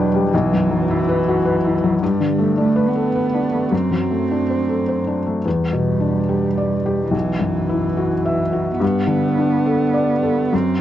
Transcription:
Already playing: felt piano E2 B2 G3 D4 B4 G5, cello F#3
0.14 felt piano G3
0.33 felt piano B1, cello E3
0.53 felt piano F#2
0.71 felt piano F#3
0.91 felt piano E4
1.09 felt piano B4
1.28 felt piano F#4
1.45 felt piano B4
1.65 felt piano E4
1.84 felt piano F#3
2.03 felt piano G2, cello G3
2.20 felt piano D3
2.38 felt piano A3
2.57 cello A3, felt piano D4
2.76 felt piano B4
2.88 cello B3
2.95 felt piano A4
3.16 felt piano B4
3.34 felt piano D4
3.52 felt piano A3
3.71 felt piano F#2
3.75 cello C4
3.91 felt piano F#3
4.11 felt piano A3
4.31 felt piano D4
4.50 felt piano C5
4.69 felt piano A4
4.89 felt piano C5
5.07 felt piano D4
5.27 felt piano A3
5.45 felt piano E2, cello G3
5.73 felt piano B2
6.00 felt piano D4
6.29 felt piano G4
6.58 felt piano D5
6.86 felt piano G4
7.11 felt piano B1, cello E3
7.39 felt piano F#2
7.69 felt piano E4
7.97 felt piano F#4
8.25 felt piano E5
8.53 felt piano F#4
8.80 felt piano G2, cello B3
9.07 felt piano D3
9.38 felt piano D4
9.66 felt piano A4
9.94 felt piano D5
10.23 felt piano A4
10.53 felt piano F#2, cello C4

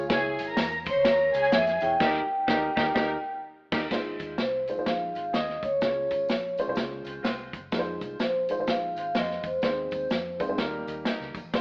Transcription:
0.09 fingered electric bass C#2, upright piano E4 G#4 C#5, violin section G#4 G#5, kick, snare, closed hi-hat, tambourine
0.39 fingered electric bass G#1, closed hi-hat, tambourine
0.49 violin section A#4 A#5
0.57 fingered electric bass E2, snare, closed hi-hat, tambourine
0.86 violin section C5 C6, kick, closed hi-hat, tambourine
0.90 vibraphone C#5
0.96 fingered electric bass C#2
1.05 fingered electric bass D#2, violin section A#4 A#5, kick, snare, closed hi-hat, tambourine
1.34 fingered electric bass C#2, violin section G#4 G#5, closed hi-hat, tambourine
1.44 closed hi-hat
1.52 fingered electric bass F2, vibraphone E5, snare, closed hi-hat, tambourine
1.67 snare, closed hi-hat
1.80 fingered electric bass E2, upright piano E4 G#4 C#5, vibraphone G5, closed hi-hat, tambourine
2.00 fingered electric bass D#2, horn section G3 A#3 D#4 A#4, upright piano D#4 A#4, kick, snare, crash
2.06 upright piano G4
2.47 fingered electric bass D#2, horn section G3 A#3 D#4 A#4, upright piano D#4 A#4, kick, snare
2.54 upright piano G4
2.76 fingered electric bass D#2, horn section G3 A#3 D#4 A#4, upright piano D#4 A#4, kick, snare
2.83 upright piano G4
2.95 fingered electric bass D#2, horn section G3 A#3 D#4 A#4, upright piano D#4 G4 A#4, kick, snare
3.72 fingered electric bass D#2, horn section G3 A#3 D#4 A#4, upright piano D#4 G4 A#4, kick, snare, crash
3.91 fingered electric bass G#1, upright piano G#3 D#4 F4 C5, kick, snare, closed hi-hat, tambourine
4.19 fingered electric bass D#2, kick, closed hi-hat, tambourine
4.38 fingered electric bass C2, vibraphone C5, snare, closed hi-hat, tambourine
4.67 upright piano G#3 D#4 F4 C5, closed hi-hat, tambourine
4.77 fingered electric bass G#1, upright piano G#3 D#4 F4 C5
4.86 fingered electric bass A#1, vibraphone F5, kick, snare, closed hi-hat, tambourine
5.15 fingered electric bass G#1, horn section G#3 C4 F4 C5, closed hi-hat, tambourine
5.34 fingered electric bass D#2, horn section C4 D#4 G#4 D#5, vibraphone D#5, snare, closed hi-hat, tambourine
5.49 snare
5.63 fingered electric bass D2, vibraphone C#5, kick, closed hi-hat, tambourine
5.81 fingered electric bass C#2, upright piano G#3 C#4 F4 C#5, kick, snare, closed hi-hat, tambourine
6.11 fingered electric bass G#1, kick, closed hi-hat, tambourine
6.28 fingered electric bass A#1, snare, closed hi-hat, tambourine
6.58 upright piano G#3 C#4 F4 C5, closed hi-hat, tambourine
6.67 fingered electric bass C2, upright piano G#3 C#4 E4 C5
6.74 fingered electric bass C#2, upright piano F4, kick, snare, closed hi-hat, tambourine
7.05 fingered electric bass C#2, horn section G#3 C4 F4 C5, closed hi-hat, tambourine
7.23 fingered electric bass C2, horn section G#3 C4 F4 C5, snare, closed hi-hat, tambourine
7.53 fingered electric bass F#1, kick, closed hi-hat, tambourine
7.72 fingered electric bass F2, upright piano G#3 D#4 F4 A#4, kick, snare, closed hi-hat, tambourine
7.79 upright piano C5
8.01 fingered electric bass C2, kick, closed hi-hat, tambourine
8.20 fingered electric bass A#1, vibraphone C5, snare, closed hi-hat, tambourine
8.49 upright piano G#3 D#4 F4 C5, closed hi-hat, tambourine
8.58 fingered electric bass G#1, upright piano G#3 D#4 F4 C5
8.67 fingered electric bass A#1, vibraphone F5, kick, snare, closed hi-hat, tambourine
8.96 fingered electric bass G#1, horn section G#3 C4 F4 C5, vibraphone F5, closed hi-hat, tambourine
9.15 fingered electric bass F2, horn section G#3 C4 F4 C5, vibraphone D#5, snare, closed hi-hat, tambourine
9.30 snare
9.43 fingered electric bass E2, vibraphone C5, kick, closed hi-hat, tambourine
9.62 fingered electric bass D#2, upright piano G#3 C4 D#4 C5, kick, snare, closed hi-hat, tambourine
9.91 fingered electric bass D#2, kick, closed hi-hat, tambourine
10.10 fingered electric bass F2, snare, closed hi-hat, tambourine
10.39 upright piano G#3 C4 D#4 C5, kick, closed hi-hat, tambourine
10.48 fingered electric bass G2, upright piano G#3 C4 D#4 C5
10.57 fingered electric bass D#2, upright piano G3 A#3 D#4 A#4, kick, snare, closed hi-hat, tambourine
10.87 fingered electric bass D#2, horn section G3 A#3 D#4 A#4, closed hi-hat, tambourine
11.05 horn section G3 A#3 D#4 A#4, snare, closed hi-hat, tambourine
11.20 fingered electric bass C#2, snare
11.35 fingered electric bass A#1, kick, closed hi-hat, tambourine
11.44 fingered electric bass A1
11.53 fingered electric bass G#1, upright piano G#3 D#4 F4 C5, violin section C5 C6, kick, snare, closed hi-hat, tambourine

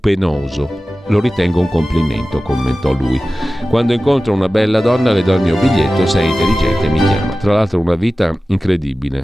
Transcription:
0.31 double bass section G1, cello section G2, viola section G3 D4, violin section B4 D5 E5
0.50 double bass section G1, cello section G2, viola section G3 D4, violin section B4 D5
0.68 double bass section G1, cello section G2, viola section G3 D4, violin section B4 D5
0.86 double bass section G1, cello section G2, viola section G3 D4, violin section B4 D5
1.05 double bass section G1, cello section G2, viola section G3 D4, violin section B4 D5 G5
1.22 double bass section G1, cello section G2, viola section G3 D4, violin section B4 D5
1.33 violin section B5
1.40 double bass section F#1, cello section F#2, viola section A3 D4, violin section A4 D5 A5
1.58 double bass section F#1, cello section F#2, viola section A3 D4, violin section A4 D5
1.76 double bass section F#1, cello section F#2, viola section A3 D4, violin section A4 D5 C6
1.95 double bass section F#1, cello section F#2, viola section A3 D4, violin section A4 D5
2.12 double bass section F#1, cello section F#2, viola section A3 D4, violin section A4 D5
2.31 double bass section F#1, cello section F#2, viola section A3 D4, violin section A4 D5
2.49 double bass section G1, cello section G2, viola section B3 D4, violin section G4 G5 D6
2.66 double bass section G1, cello section G2, viola section B3 D4, violin section G4 G5
2.84 double bass section C2, cello section C3, viola section C4 E4, violin section G4 G5 C6
3.02 double bass section C2, cello section C3, viola section C4 E4, violin section G4 G5 B5
3.21 double bass section D2, cello section D3, viola section C4 D4, violin section F#4 D5 A5
3.40 double bass section D2, cello section D3, viola section C4 D4, violin section F#4 D5
3.60 double bass section G1, cello section G2, viola section B3 D4, violin section G4 D5 G5
3.80 double bass section G1, cello section G2, viola section B3 D4, violin section G4 D5
3.98 double bass section G1, cello section G2, viola section B3 D4, violin section G4 D5
4.18 double bass section G1, cello section G2, viola section B3 D4, violin section G4 D5
4.37 double bass section G1, cello section G2, viola section B3 D4, violin section G4 D5
4.56 double bass section G1, cello section G2, viola section B3 D4, violin section G4 D5
4.75 double bass section G2, viola section D4 F4, violin section B4 D5 E5
4.94 viola section B3 D4, violin section G4 B4
5.13 double bass section G2, viola section D4 F4, cello section G4, violin section B4 D5
5.31 viola section B3 D4, violin section G4 B4
5.49 double bass section G2, viola section D4 F4, violin section B4 D5 F5
5.68 viola section B3 D4, violin section G4 B4
5.76 violin section A5
5.85 double bass section G2, viola section G3 E4, violin section C5 E5 G5
6.04 viola section C4 G4, violin section G4 G5
6.21 double bass section G2, viola section G3 E4, violin section C5 E5 C6
6.40 viola section C4 G4, violin section G4 G5
6.59 double bass section G2, viola section G3 E4, cello section E4, violin section C5 E5
6.79 viola section C4 G4, violin section G4 G5
6.98 double bass section G1, cello section G2, viola section B3 D4, violin section G4 G5

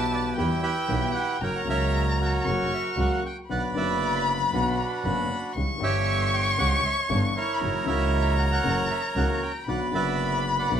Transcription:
Already playing: grand piano B1 B2 E3 G3 B3 G4, double bass B1, bandoneon G4 B4 E5, violin A5
0.13 bandoneon D5
0.36 grand piano E2 E3 G3 B3 G4, double bass E2, bandoneon E4 G4 B4, violin G5
0.63 bandoneon G4 B4 E5
0.88 grand piano B1 B2 E3 G3 B3 G4, double bass B1
1.15 bandoneon F#5
1.41 double bass F#1, grand piano F#2 C#3 F#3 A#3 F#4, bandoneon A#4 C#5 G5, violin A#5
1.56 bandoneon F#5
1.66 double bass C#2, grand piano C#2 C#3 F#3 A#3 F#4, bandoneon A#4 C#5 E5
2.08 bandoneon D5
2.21 bandoneon F#4 A#4 C#5
2.44 double bass F#1, grand piano F#2 C#3 F#3 A#3 F#4, violin C#6
2.74 bandoneon E5
2.97 grand piano C#2 C#3 F#3 A#3 F#4, double bass C#2, bandoneon F#5
3.26 bandoneon G5
3.48 grand piano B1 B2 D3 F#3 B3 F#4, double bass B1, bandoneon B4 D5 F#5, violin B5
3.74 grand piano F#1 F#2 D3 F#3 B3, double bass F#1, bandoneon B4 E5
3.78 grand piano F#4
4.28 bandoneon D5
4.53 double bass B1, grand piano B1 B2 D3 F#3 B3 F#4, bandoneon D4 F#4 B4
5.03 grand piano F#1 F#2 D3 F#3 B3 F#4, double bass F#1, violin B5
5.56 grand piano C#2 C#3 E3 G3 C#4 G4, double bass C#2, violin C#6
5.78 grand piano G1 G2 E3 G3 C#4 G4, double bass G1
5.83 bandoneon G4 C#5 E5
6.33 bandoneon G5
6.58 grand piano C#2 C#3 E3 G3 C#4 G4, double bass C#2, bandoneon C#5 F#5
6.86 bandoneon E5
7.09 grand piano G1 G2 E3 G3 C#4 G4, double bass G1, bandoneon C#5
7.36 bandoneon E4 A#4 C#5
7.54 violin B5
7.60 double bass F#1, grand piano F#2 E3 F#3 A#3 C#4 F#4, violin A#5
7.84 grand piano C#2 C#3 E3 A#3 C#4 F#4, double bass C#2, bandoneon A#4 C#5 E5
8.39 bandoneon F#5
8.52 bandoneon A#4 C#5 F#5
8.64 double bass F#1, grand piano F#2 E3 F#3 A#3 C#4 F#4
8.91 bandoneon E5
9.16 double bass C#2, grand piano C#2 C#3 E3 A#3 C#4 F#4, bandoneon F#5
9.43 bandoneon G5
9.67 double bass B1, grand piano B1 B2 D3 F#3 B3 F#4, bandoneon B4 D5 F#5, violin B5
9.91 double bass F#1, grand piano F#1 F#2 D3 F#3 B3, bandoneon B4 E5
9.96 grand piano F#4
10.47 bandoneon D5
10.59 bandoneon B4 D5 F#5
10.70 grand piano B1 B2 D3 F#3 B3 F#4, double bass B1

